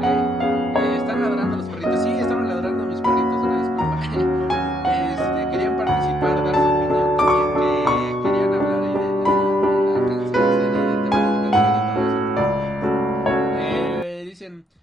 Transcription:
Already playing: F2 B3 C#4 G#4 G#5
0.03 B3 C#4 G#4 F#5
0.40 B3 C#4 G#4 F5
0.76 B3 C#4 G#4 C#5
1.13 B3 C#4 G#4
1.43 F#2
1.83 A#3 C#4 F#4 D#5
2.21 A#3 C#4 F#4
2.63 A#3 C#4 F#4
3.04 A#3 C#4 F#4 B5
3.43 A#3 C#4 F#4
3.78 D#2 A#5
4.14 F#3 C#4 F#4
4.50 F#3 C#4 F#4 G#5
4.85 F#3 C#4 F#4 F#5
5.18 F#3 C#4 F#4 D#5
5.54 F#3 C#4 F#4
5.87 D2 F#5
6.22 F#3 D4 A4
6.54 F#3 D4 A4 A5
6.90 F#3 D4 A4
7.19 F#3 D4 A4 D6
7.28 C#6 D6
7.55 F#3 D4 A4
7.85 B2 C#6
8.24 G3 D4 G4
8.60 G3 D4 G4
8.94 G3 D4 G4
9.25 G3 D4 G4 B5
9.63 G3 D4 G4
9.95 B2
10.34 G#3 C#4 F4 B4
10.75 G#3 C#4 F4
11.12 G#3 C#4 F4 G#5
11.53 A2 F#5
11.96 A3 C#4 F#4
12.37 C#2 D5
12.82 A3 C#4 F#4
13.26 A3 C#4 F#4 C#5
13.71 A3 C#4 F#4

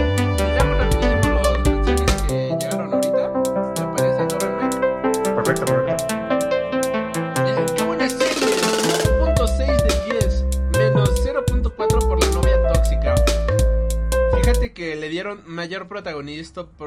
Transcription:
Already playing: B2 G3 D4 B4 D5
0.07 G2
0.18 B3, closed hi-hat
0.33 D2
0.38 G3, closed hi-hat
0.60 G1 D3 B4, kick, closed hi-hat
0.81 G1 G3 A4
0.92 G1, kick, closed hi-hat
1.02 B3 D5
1.13 G2
1.23 B1 D4, kick, closed hi-hat
1.44 D5, closed hi-hat
1.55 cross-stick
1.65 G1 D4 G4, kick, closed hi-hat
1.87 D2 B3 G4
1.97 closed hi-hat
2.08 G1 G3, kick, cross-stick, snare
2.18 closed hi-hat
2.29 C3 G3 E4 C5, closed hi-hat
2.50 E3 E5
2.61 closed hi-hat
2.71 G3, closed hi-hat
2.92 C4 D5
3.03 closed hi-hat
3.13 C5
3.35 C4 C5
3.45 closed hi-hat
3.56 G3
3.76 E3, closed hi-hat
3.98 C3 C5, closed hi-hat
4.19 E3 B4
4.30 closed hi-hat
4.40 G3, closed hi-hat
4.61 C4
4.72 closed hi-hat
4.82 C5
5.04 C4 A4
5.14 closed hi-hat
5.25 G3, closed hi-hat
5.45 E3 G4, closed hi-hat
5.56 closed hi-hat
5.67 A2 C3 E3 C4 C5, closed hi-hat
5.87 E3 E5
5.99 closed hi-hat
6.09 A3, closed hi-hat
6.30 C4 D5
6.41 closed hi-hat
6.51 C5
6.72 C4 C5
6.83 closed hi-hat
6.94 A3
7.14 E3, closed hi-hat
7.36 C3 C5, closed hi-hat
7.57 E3 B4
7.68 closed hi-hat
7.78 A3, closed hi-hat
7.99 C4
8.10 closed hi-hat
8.20 C5, snare
8.26 snare
8.31 snare
8.36 snare
8.42 C4 A4, snare
8.47 snare
8.52 snare, closed hi-hat
8.57 snare
8.62 A3 A4, snare, closed hi-hat
8.68 snare
8.73 snare
8.78 snare
8.83 E3, snare, closed hi-hat
8.89 snare
8.94 snare, closed hi-hat
9.00 snare
9.05 C2 C5, kick, closed hi-hat
9.26 E5
9.37 C2, kick, cross-stick, closed hi-hat
9.47 closed hi-hat
9.68 D5
9.79 C2, kick, closed hi-hat
9.89 snare
10.10 C5, cross-stick
10.21 C2, kick, closed hi-hat
10.52 closed hi-hat
10.74 C3 C5, closed hi-hat
10.95 C3 B4
11.06 C2, kick, closed hi-hat
11.16 closed hi-hat
11.48 C2, kick, closed hi-hat
11.80 A4
11.90 C2, kick, closed hi-hat
12.01 closed hi-hat
12.21 G4, snare, closed hi-hat
12.32 closed hi-hat
12.43 A1 C5, kick, closed hi-hat
12.64 E5
12.75 A1, kick, cross-stick, closed hi-hat
12.85 closed hi-hat
13.06 E2 D5
13.17 A1, kick, closed hi-hat
13.27 snare
13.48 A2 C5, cross-stick
13.59 A1, kick, closed hi-hat
13.90 closed hi-hat
14.12 B1 C5, closed hi-hat
14.22 A1
14.33 A1 B4
14.44 A1, kick, closed hi-hat
14.54 closed hi-hat

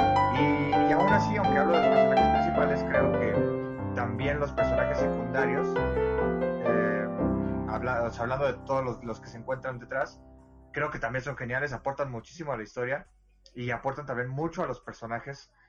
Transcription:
Already playing: G5
0.00 G1
0.16 B5
0.36 D3 D4 B4 A5
0.72 D3 D4 B4 G5
1.00 B5
1.08 A1 A5
1.44 G3 C4 A4 G5
1.74 F5
1.83 G3 C4 A4 E5
1.92 F5
1.96 E5
2.17 D2 G5
2.35 F5
2.55 F3 C4 A4 E5
2.94 G1 F3 B3 G4 D5
3.14 B4
3.34 C3 C4 G4 C5
3.78 G2
4.20 C2
4.58 C2 E5
4.77 D5
4.98 F3 C4 G#4 C5
5.38 F3 C4 G#4
5.57 G4
5.76 C2 B4
5.96 A4
6.18 F3 B3 G4 B4
6.41 C5
6.66 F3 B3 G4 D5
7.18 C2 G2 E3 G3 C4 E4 C5

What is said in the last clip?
Y, y aún así, aunque hablo de los personajes principales, creo que también los personajes secundarios, eh, habla- hablando de todos los, los que se encuentran detrás, creo que también son geniales, aportan muchísimo a la historia y aportan también mucho a los personajes